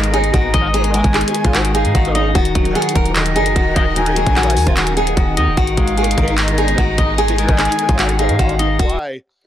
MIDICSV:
0, 0, Header, 1, 7, 480
1, 0, Start_track
1, 0, Tempo, 402685
1, 882, Time_signature, 4, 2, 24, 8
1, 10717, End_track
2, 0, Start_track
2, 0, Title_t, "Flute"
2, 0, Program_c, 0, 73
2, 0, Note_on_c, 0, 75, 97
2, 835, Note_off_c, 0, 75, 0
2, 882, Note_on_c, 0, 80, 117
2, 2035, Note_off_c, 0, 80, 0
2, 2083, Note_on_c, 0, 77, 90
2, 2760, Note_off_c, 0, 77, 0
2, 3042, Note_on_c, 0, 78, 86
2, 3719, Note_off_c, 0, 78, 0
2, 3763, Note_on_c, 0, 75, 102
2, 4675, Note_off_c, 0, 75, 0
2, 4726, Note_on_c, 0, 80, 127
2, 5876, Note_off_c, 0, 80, 0
2, 5920, Note_on_c, 0, 78, 81
2, 6598, Note_off_c, 0, 78, 0
2, 6885, Note_on_c, 0, 77, 86
2, 7561, Note_off_c, 0, 77, 0
2, 7601, Note_on_c, 0, 75, 96
2, 8514, Note_off_c, 0, 75, 0
2, 8561, Note_on_c, 0, 80, 118
2, 9714, Note_off_c, 0, 80, 0
2, 9761, Note_on_c, 0, 77, 92
2, 10438, Note_off_c, 0, 77, 0
2, 10717, End_track
3, 0, Start_track
3, 0, Title_t, "Nylon-string guitar"
3, 0, Program_c, 1, 24
3, 163, Note_on_c, 1, 68, 87
3, 365, Note_off_c, 1, 68, 0
3, 404, Note_on_c, 1, 66, 83
3, 606, Note_off_c, 1, 66, 0
3, 882, Note_on_c, 1, 68, 104
3, 1084, Note_off_c, 1, 68, 0
3, 1123, Note_on_c, 1, 70, 85
3, 1325, Note_off_c, 1, 70, 0
3, 1362, Note_on_c, 1, 68, 83
3, 1700, Note_off_c, 1, 68, 0
3, 1722, Note_on_c, 1, 65, 79
3, 1824, Note_off_c, 1, 65, 0
3, 1842, Note_on_c, 1, 66, 87
3, 2044, Note_off_c, 1, 66, 0
3, 2080, Note_on_c, 1, 68, 88
3, 2283, Note_off_c, 1, 68, 0
3, 2324, Note_on_c, 1, 66, 79
3, 2526, Note_off_c, 1, 66, 0
3, 2563, Note_on_c, 1, 63, 77
3, 2765, Note_off_c, 1, 63, 0
3, 2802, Note_on_c, 1, 66, 100
3, 3253, Note_off_c, 1, 66, 0
3, 3283, Note_on_c, 1, 68, 90
3, 3485, Note_off_c, 1, 68, 0
3, 3522, Note_on_c, 1, 70, 82
3, 3724, Note_off_c, 1, 70, 0
3, 4004, Note_on_c, 1, 68, 87
3, 4206, Note_off_c, 1, 68, 0
3, 4243, Note_on_c, 1, 66, 82
3, 4445, Note_off_c, 1, 66, 0
3, 4721, Note_on_c, 1, 63, 101
3, 4924, Note_off_c, 1, 63, 0
3, 4963, Note_on_c, 1, 68, 80
3, 5165, Note_off_c, 1, 68, 0
3, 5203, Note_on_c, 1, 66, 82
3, 5541, Note_off_c, 1, 66, 0
3, 5564, Note_on_c, 1, 65, 75
3, 5665, Note_off_c, 1, 65, 0
3, 5682, Note_on_c, 1, 66, 97
3, 5885, Note_off_c, 1, 66, 0
3, 5925, Note_on_c, 1, 68, 83
3, 6126, Note_off_c, 1, 68, 0
3, 6163, Note_on_c, 1, 66, 80
3, 6365, Note_off_c, 1, 66, 0
3, 6404, Note_on_c, 1, 63, 83
3, 6605, Note_off_c, 1, 63, 0
3, 6643, Note_on_c, 1, 66, 104
3, 7094, Note_off_c, 1, 66, 0
3, 7123, Note_on_c, 1, 68, 89
3, 7325, Note_off_c, 1, 68, 0
3, 7363, Note_on_c, 1, 70, 79
3, 7565, Note_off_c, 1, 70, 0
3, 7843, Note_on_c, 1, 68, 90
3, 8045, Note_off_c, 1, 68, 0
3, 8083, Note_on_c, 1, 66, 82
3, 8285, Note_off_c, 1, 66, 0
3, 8562, Note_on_c, 1, 68, 103
3, 8765, Note_off_c, 1, 68, 0
3, 8803, Note_on_c, 1, 70, 84
3, 9005, Note_off_c, 1, 70, 0
3, 9042, Note_on_c, 1, 68, 85
3, 9381, Note_off_c, 1, 68, 0
3, 9402, Note_on_c, 1, 65, 78
3, 9504, Note_off_c, 1, 65, 0
3, 9523, Note_on_c, 1, 66, 87
3, 9725, Note_off_c, 1, 66, 0
3, 9761, Note_on_c, 1, 68, 83
3, 9964, Note_off_c, 1, 68, 0
3, 10004, Note_on_c, 1, 66, 81
3, 10206, Note_off_c, 1, 66, 0
3, 10243, Note_on_c, 1, 63, 76
3, 10445, Note_off_c, 1, 63, 0
3, 10483, Note_on_c, 1, 66, 97
3, 10717, Note_off_c, 1, 66, 0
3, 10717, End_track
4, 0, Start_track
4, 0, Title_t, "String section"
4, 0, Program_c, 2, 48
4, 0, Note_on_c, 2, 56, 81
4, 0, Note_on_c, 2, 59, 75
4, 0, Note_on_c, 2, 63, 76
4, 2764, Note_off_c, 2, 56, 0
4, 2764, Note_off_c, 2, 59, 0
4, 2803, Note_on_c, 2, 51, 84
4, 2803, Note_on_c, 2, 66, 76
4, 2803, Note_on_c, 2, 70, 93
4, 6595, Note_off_c, 2, 63, 0
4, 6604, Note_off_c, 2, 51, 0
4, 6604, Note_off_c, 2, 66, 0
4, 6604, Note_off_c, 2, 70, 0
4, 6642, Note_on_c, 2, 63, 94
4, 6643, Note_on_c, 2, 56, 81
4, 6643, Note_on_c, 2, 59, 77
4, 10444, Note_off_c, 2, 56, 0
4, 10444, Note_off_c, 2, 59, 0
4, 10444, Note_off_c, 2, 63, 0
4, 10717, End_track
5, 0, Start_track
5, 0, Title_t, "Clean electric guitar"
5, 0, Program_c, 3, 27
5, 0, Note_on_c, 3, 51, 90
5, 0, Note_on_c, 3, 56, 83
5, 164, Note_on_c, 3, 63, 79
5, 377, Note_off_c, 3, 51, 0
5, 391, Note_on_c, 3, 51, 78
5, 404, Note_off_c, 3, 56, 0
5, 638, Note_on_c, 3, 75, 89
5, 862, Note_off_c, 3, 51, 0
5, 876, Note_on_c, 3, 51, 89
5, 1122, Note_on_c, 3, 56, 82
5, 1344, Note_off_c, 3, 51, 0
5, 1358, Note_on_c, 3, 51, 85
5, 1363, Note_off_c, 3, 63, 0
5, 1819, Note_off_c, 3, 51, 0
5, 1833, Note_on_c, 3, 51, 88
5, 1840, Note_off_c, 3, 75, 0
5, 2083, Note_on_c, 3, 63, 87
5, 2307, Note_off_c, 3, 51, 0
5, 2321, Note_on_c, 3, 51, 83
5, 2322, Note_off_c, 3, 56, 0
5, 2562, Note_on_c, 3, 75, 91
5, 2785, Note_off_c, 3, 51, 0
5, 2800, Note_on_c, 3, 51, 90
5, 2802, Note_off_c, 3, 75, 0
5, 2803, Note_off_c, 3, 63, 0
5, 3041, Note_on_c, 3, 54, 88
5, 3261, Note_off_c, 3, 51, 0
5, 3275, Note_on_c, 3, 51, 92
5, 3745, Note_off_c, 3, 51, 0
5, 3759, Note_on_c, 3, 51, 87
5, 3998, Note_on_c, 3, 63, 90
5, 4238, Note_off_c, 3, 51, 0
5, 4242, Note_off_c, 3, 54, 0
5, 4252, Note_on_c, 3, 51, 87
5, 4480, Note_on_c, 3, 75, 88
5, 4706, Note_off_c, 3, 51, 0
5, 4720, Note_on_c, 3, 51, 99
5, 4960, Note_on_c, 3, 54, 76
5, 5188, Note_off_c, 3, 51, 0
5, 5200, Note_off_c, 3, 63, 0
5, 5203, Note_on_c, 3, 51, 76
5, 5665, Note_off_c, 3, 51, 0
5, 5679, Note_on_c, 3, 51, 86
5, 5681, Note_off_c, 3, 75, 0
5, 5920, Note_on_c, 3, 63, 85
5, 6145, Note_off_c, 3, 51, 0
5, 6159, Note_on_c, 3, 51, 83
5, 6161, Note_off_c, 3, 54, 0
5, 6402, Note_on_c, 3, 75, 87
5, 6628, Note_off_c, 3, 51, 0
5, 6641, Note_off_c, 3, 63, 0
5, 6642, Note_off_c, 3, 75, 0
5, 6642, Note_on_c, 3, 51, 100
5, 6888, Note_on_c, 3, 56, 82
5, 7112, Note_off_c, 3, 51, 0
5, 7126, Note_on_c, 3, 51, 80
5, 7584, Note_off_c, 3, 51, 0
5, 7599, Note_on_c, 3, 51, 91
5, 7847, Note_on_c, 3, 63, 81
5, 8059, Note_off_c, 3, 51, 0
5, 8073, Note_on_c, 3, 51, 78
5, 8085, Note_off_c, 3, 56, 0
5, 8320, Note_on_c, 3, 75, 82
5, 8544, Note_off_c, 3, 51, 0
5, 8558, Note_on_c, 3, 51, 89
5, 8804, Note_on_c, 3, 56, 78
5, 9025, Note_off_c, 3, 51, 0
5, 9039, Note_on_c, 3, 51, 84
5, 9045, Note_off_c, 3, 63, 0
5, 9500, Note_off_c, 3, 51, 0
5, 9514, Note_on_c, 3, 51, 87
5, 9521, Note_off_c, 3, 75, 0
5, 9763, Note_on_c, 3, 63, 86
5, 9988, Note_off_c, 3, 51, 0
5, 10002, Note_on_c, 3, 51, 80
5, 10003, Note_off_c, 3, 56, 0
5, 10242, Note_on_c, 3, 75, 88
5, 10482, Note_off_c, 3, 51, 0
5, 10482, Note_off_c, 3, 75, 0
5, 10483, Note_off_c, 3, 63, 0
5, 10717, End_track
6, 0, Start_track
6, 0, Title_t, "808-style bass"
6, 0, Program_c, 4, 38
6, 0, Note_on_c, 4, 32, 109
6, 373, Note_off_c, 4, 32, 0
6, 402, Note_on_c, 4, 32, 109
6, 632, Note_off_c, 4, 32, 0
6, 643, Note_on_c, 4, 32, 106
6, 1219, Note_off_c, 4, 32, 0
6, 1243, Note_on_c, 4, 32, 103
6, 1473, Note_off_c, 4, 32, 0
6, 1723, Note_on_c, 4, 32, 105
6, 2202, Note_on_c, 4, 44, 101
6, 2220, Note_off_c, 4, 32, 0
6, 2316, Note_off_c, 4, 44, 0
6, 2322, Note_on_c, 4, 32, 111
6, 2783, Note_off_c, 4, 32, 0
6, 2802, Note_on_c, 4, 27, 106
6, 3033, Note_off_c, 4, 27, 0
6, 3043, Note_on_c, 4, 27, 106
6, 3273, Note_off_c, 4, 27, 0
6, 3522, Note_on_c, 4, 27, 108
6, 4003, Note_on_c, 4, 30, 103
6, 4020, Note_off_c, 4, 27, 0
6, 4231, Note_off_c, 4, 30, 0
6, 4242, Note_on_c, 4, 27, 108
6, 4473, Note_off_c, 4, 27, 0
6, 4483, Note_on_c, 4, 27, 103
6, 5059, Note_off_c, 4, 27, 0
6, 5084, Note_on_c, 4, 34, 105
6, 5442, Note_on_c, 4, 39, 100
6, 5460, Note_off_c, 4, 34, 0
6, 5556, Note_off_c, 4, 39, 0
6, 5563, Note_on_c, 4, 27, 97
6, 6139, Note_off_c, 4, 27, 0
6, 6162, Note_on_c, 4, 27, 109
6, 6403, Note_on_c, 4, 39, 98
6, 6421, Note_off_c, 4, 27, 0
6, 6523, Note_on_c, 4, 27, 101
6, 6540, Note_off_c, 4, 39, 0
6, 6637, Note_off_c, 4, 27, 0
6, 6643, Note_on_c, 4, 32, 105
6, 6873, Note_off_c, 4, 32, 0
6, 6883, Note_on_c, 4, 32, 103
6, 7344, Note_off_c, 4, 32, 0
6, 7362, Note_on_c, 4, 32, 105
6, 8053, Note_off_c, 4, 32, 0
6, 8082, Note_on_c, 4, 32, 110
6, 8313, Note_off_c, 4, 32, 0
6, 8323, Note_on_c, 4, 32, 101
6, 8899, Note_off_c, 4, 32, 0
6, 8923, Note_on_c, 4, 32, 100
6, 9153, Note_off_c, 4, 32, 0
6, 9403, Note_on_c, 4, 32, 105
6, 9882, Note_on_c, 4, 44, 100
6, 9900, Note_off_c, 4, 32, 0
6, 9996, Note_off_c, 4, 44, 0
6, 10002, Note_on_c, 4, 32, 106
6, 10463, Note_off_c, 4, 32, 0
6, 10482, Note_on_c, 4, 27, 110
6, 10713, Note_off_c, 4, 27, 0
6, 10717, End_track
7, 0, Start_track
7, 0, Title_t, "Drums"
7, 42, Note_on_c, 9, 42, 86
7, 161, Note_off_c, 9, 42, 0
7, 162, Note_on_c, 9, 42, 63
7, 281, Note_off_c, 9, 42, 0
7, 282, Note_on_c, 9, 42, 56
7, 401, Note_off_c, 9, 42, 0
7, 402, Note_on_c, 9, 36, 98
7, 402, Note_on_c, 9, 42, 73
7, 521, Note_off_c, 9, 36, 0
7, 521, Note_off_c, 9, 42, 0
7, 641, Note_on_c, 9, 42, 79
7, 643, Note_on_c, 9, 36, 100
7, 760, Note_off_c, 9, 42, 0
7, 762, Note_off_c, 9, 36, 0
7, 882, Note_on_c, 9, 42, 85
7, 1001, Note_off_c, 9, 42, 0
7, 1002, Note_on_c, 9, 42, 59
7, 1121, Note_off_c, 9, 42, 0
7, 1122, Note_on_c, 9, 42, 84
7, 1241, Note_off_c, 9, 42, 0
7, 1242, Note_on_c, 9, 42, 59
7, 1243, Note_on_c, 9, 36, 99
7, 1362, Note_off_c, 9, 36, 0
7, 1362, Note_off_c, 9, 42, 0
7, 1362, Note_on_c, 9, 39, 93
7, 1362, Note_on_c, 9, 42, 57
7, 1442, Note_off_c, 9, 42, 0
7, 1442, Note_on_c, 9, 42, 75
7, 1481, Note_off_c, 9, 39, 0
7, 1523, Note_off_c, 9, 42, 0
7, 1523, Note_on_c, 9, 42, 97
7, 1603, Note_off_c, 9, 42, 0
7, 1603, Note_on_c, 9, 42, 89
7, 1722, Note_off_c, 9, 42, 0
7, 1722, Note_on_c, 9, 42, 69
7, 1723, Note_on_c, 9, 36, 107
7, 1842, Note_off_c, 9, 36, 0
7, 1842, Note_off_c, 9, 42, 0
7, 1842, Note_on_c, 9, 39, 116
7, 1842, Note_on_c, 9, 42, 78
7, 1961, Note_off_c, 9, 39, 0
7, 1961, Note_off_c, 9, 42, 0
7, 1963, Note_on_c, 9, 42, 85
7, 2082, Note_off_c, 9, 42, 0
7, 2083, Note_on_c, 9, 42, 65
7, 2202, Note_off_c, 9, 42, 0
7, 2202, Note_on_c, 9, 42, 57
7, 2322, Note_off_c, 9, 42, 0
7, 2322, Note_on_c, 9, 36, 102
7, 2323, Note_on_c, 9, 42, 76
7, 2441, Note_off_c, 9, 36, 0
7, 2442, Note_off_c, 9, 42, 0
7, 2443, Note_on_c, 9, 42, 43
7, 2562, Note_off_c, 9, 42, 0
7, 2563, Note_on_c, 9, 42, 78
7, 2682, Note_off_c, 9, 42, 0
7, 2802, Note_on_c, 9, 36, 119
7, 2803, Note_on_c, 9, 42, 84
7, 2922, Note_off_c, 9, 36, 0
7, 2922, Note_off_c, 9, 42, 0
7, 2922, Note_on_c, 9, 42, 61
7, 3042, Note_off_c, 9, 42, 0
7, 3042, Note_on_c, 9, 42, 83
7, 3043, Note_on_c, 9, 36, 102
7, 3162, Note_off_c, 9, 36, 0
7, 3162, Note_off_c, 9, 42, 0
7, 3162, Note_on_c, 9, 42, 59
7, 3282, Note_off_c, 9, 42, 0
7, 3282, Note_on_c, 9, 42, 54
7, 3363, Note_off_c, 9, 42, 0
7, 3363, Note_on_c, 9, 42, 75
7, 3442, Note_off_c, 9, 42, 0
7, 3442, Note_on_c, 9, 42, 97
7, 3522, Note_off_c, 9, 42, 0
7, 3522, Note_on_c, 9, 36, 90
7, 3522, Note_on_c, 9, 42, 90
7, 3641, Note_off_c, 9, 36, 0
7, 3642, Note_off_c, 9, 42, 0
7, 3642, Note_on_c, 9, 42, 68
7, 3761, Note_off_c, 9, 42, 0
7, 3762, Note_on_c, 9, 42, 78
7, 3763, Note_on_c, 9, 39, 115
7, 3882, Note_off_c, 9, 39, 0
7, 3882, Note_off_c, 9, 42, 0
7, 3882, Note_on_c, 9, 42, 86
7, 4002, Note_off_c, 9, 42, 0
7, 4003, Note_on_c, 9, 42, 66
7, 4122, Note_off_c, 9, 42, 0
7, 4122, Note_on_c, 9, 42, 55
7, 4242, Note_off_c, 9, 42, 0
7, 4242, Note_on_c, 9, 36, 100
7, 4243, Note_on_c, 9, 42, 75
7, 4361, Note_off_c, 9, 36, 0
7, 4362, Note_off_c, 9, 42, 0
7, 4483, Note_on_c, 9, 36, 97
7, 4483, Note_on_c, 9, 42, 82
7, 4602, Note_off_c, 9, 42, 0
7, 4603, Note_off_c, 9, 36, 0
7, 4723, Note_on_c, 9, 42, 84
7, 4842, Note_off_c, 9, 42, 0
7, 4843, Note_on_c, 9, 42, 58
7, 4962, Note_off_c, 9, 42, 0
7, 4963, Note_on_c, 9, 42, 87
7, 5083, Note_off_c, 9, 42, 0
7, 5083, Note_on_c, 9, 36, 100
7, 5083, Note_on_c, 9, 42, 62
7, 5202, Note_on_c, 9, 39, 94
7, 5203, Note_off_c, 9, 36, 0
7, 5203, Note_off_c, 9, 42, 0
7, 5203, Note_on_c, 9, 42, 57
7, 5283, Note_off_c, 9, 42, 0
7, 5283, Note_on_c, 9, 42, 77
7, 5321, Note_off_c, 9, 39, 0
7, 5363, Note_off_c, 9, 42, 0
7, 5363, Note_on_c, 9, 42, 95
7, 5443, Note_on_c, 9, 46, 88
7, 5482, Note_off_c, 9, 42, 0
7, 5562, Note_off_c, 9, 46, 0
7, 5563, Note_on_c, 9, 36, 103
7, 5563, Note_on_c, 9, 42, 66
7, 5682, Note_off_c, 9, 42, 0
7, 5683, Note_off_c, 9, 36, 0
7, 5683, Note_on_c, 9, 39, 113
7, 5683, Note_on_c, 9, 42, 81
7, 5802, Note_off_c, 9, 39, 0
7, 5802, Note_off_c, 9, 42, 0
7, 5803, Note_on_c, 9, 42, 86
7, 5922, Note_off_c, 9, 42, 0
7, 5922, Note_on_c, 9, 42, 63
7, 6042, Note_off_c, 9, 42, 0
7, 6043, Note_on_c, 9, 42, 55
7, 6162, Note_off_c, 9, 42, 0
7, 6162, Note_on_c, 9, 36, 101
7, 6163, Note_on_c, 9, 42, 76
7, 6281, Note_off_c, 9, 36, 0
7, 6282, Note_off_c, 9, 42, 0
7, 6403, Note_on_c, 9, 42, 82
7, 6522, Note_off_c, 9, 42, 0
7, 6643, Note_on_c, 9, 36, 116
7, 6643, Note_on_c, 9, 42, 84
7, 6762, Note_off_c, 9, 36, 0
7, 6762, Note_off_c, 9, 42, 0
7, 6763, Note_on_c, 9, 42, 62
7, 6882, Note_off_c, 9, 42, 0
7, 6883, Note_on_c, 9, 36, 103
7, 6883, Note_on_c, 9, 42, 83
7, 7002, Note_off_c, 9, 36, 0
7, 7002, Note_off_c, 9, 42, 0
7, 7003, Note_on_c, 9, 42, 59
7, 7122, Note_off_c, 9, 42, 0
7, 7122, Note_on_c, 9, 42, 56
7, 7203, Note_off_c, 9, 42, 0
7, 7203, Note_on_c, 9, 42, 77
7, 7282, Note_off_c, 9, 42, 0
7, 7282, Note_on_c, 9, 42, 93
7, 7362, Note_off_c, 9, 42, 0
7, 7362, Note_on_c, 9, 36, 88
7, 7362, Note_on_c, 9, 42, 86
7, 7481, Note_off_c, 9, 36, 0
7, 7481, Note_off_c, 9, 42, 0
7, 7482, Note_on_c, 9, 42, 67
7, 7601, Note_off_c, 9, 42, 0
7, 7601, Note_on_c, 9, 42, 80
7, 7602, Note_on_c, 9, 39, 115
7, 7721, Note_off_c, 9, 39, 0
7, 7721, Note_off_c, 9, 42, 0
7, 7722, Note_on_c, 9, 42, 86
7, 7841, Note_off_c, 9, 42, 0
7, 7842, Note_on_c, 9, 42, 67
7, 7961, Note_off_c, 9, 42, 0
7, 7963, Note_on_c, 9, 42, 56
7, 8082, Note_off_c, 9, 42, 0
7, 8082, Note_on_c, 9, 36, 101
7, 8082, Note_on_c, 9, 42, 75
7, 8201, Note_off_c, 9, 36, 0
7, 8201, Note_off_c, 9, 42, 0
7, 8322, Note_on_c, 9, 42, 79
7, 8323, Note_on_c, 9, 36, 104
7, 8441, Note_off_c, 9, 42, 0
7, 8442, Note_off_c, 9, 36, 0
7, 8562, Note_on_c, 9, 42, 85
7, 8681, Note_off_c, 9, 42, 0
7, 8682, Note_on_c, 9, 42, 60
7, 8801, Note_off_c, 9, 42, 0
7, 8802, Note_on_c, 9, 42, 85
7, 8921, Note_off_c, 9, 42, 0
7, 8922, Note_on_c, 9, 42, 59
7, 8923, Note_on_c, 9, 36, 97
7, 9041, Note_off_c, 9, 42, 0
7, 9041, Note_on_c, 9, 39, 95
7, 9042, Note_off_c, 9, 36, 0
7, 9042, Note_on_c, 9, 42, 57
7, 9122, Note_off_c, 9, 42, 0
7, 9122, Note_on_c, 9, 42, 75
7, 9161, Note_off_c, 9, 39, 0
7, 9202, Note_off_c, 9, 42, 0
7, 9202, Note_on_c, 9, 42, 94
7, 9282, Note_off_c, 9, 42, 0
7, 9282, Note_on_c, 9, 42, 89
7, 9402, Note_off_c, 9, 42, 0
7, 9402, Note_on_c, 9, 42, 70
7, 9403, Note_on_c, 9, 36, 107
7, 9522, Note_off_c, 9, 36, 0
7, 9522, Note_off_c, 9, 42, 0
7, 9522, Note_on_c, 9, 42, 80
7, 9523, Note_on_c, 9, 39, 113
7, 9642, Note_off_c, 9, 39, 0
7, 9642, Note_off_c, 9, 42, 0
7, 9643, Note_on_c, 9, 42, 84
7, 9762, Note_off_c, 9, 42, 0
7, 9763, Note_on_c, 9, 42, 65
7, 9882, Note_off_c, 9, 42, 0
7, 9883, Note_on_c, 9, 42, 54
7, 10002, Note_off_c, 9, 42, 0
7, 10002, Note_on_c, 9, 36, 97
7, 10003, Note_on_c, 9, 42, 77
7, 10121, Note_off_c, 9, 36, 0
7, 10122, Note_off_c, 9, 42, 0
7, 10123, Note_on_c, 9, 42, 42
7, 10242, Note_off_c, 9, 42, 0
7, 10243, Note_on_c, 9, 42, 81
7, 10362, Note_off_c, 9, 42, 0
7, 10482, Note_on_c, 9, 36, 110
7, 10483, Note_on_c, 9, 42, 81
7, 10602, Note_off_c, 9, 36, 0
7, 10602, Note_off_c, 9, 42, 0
7, 10603, Note_on_c, 9, 42, 59
7, 10717, Note_off_c, 9, 42, 0
7, 10717, End_track
0, 0, End_of_file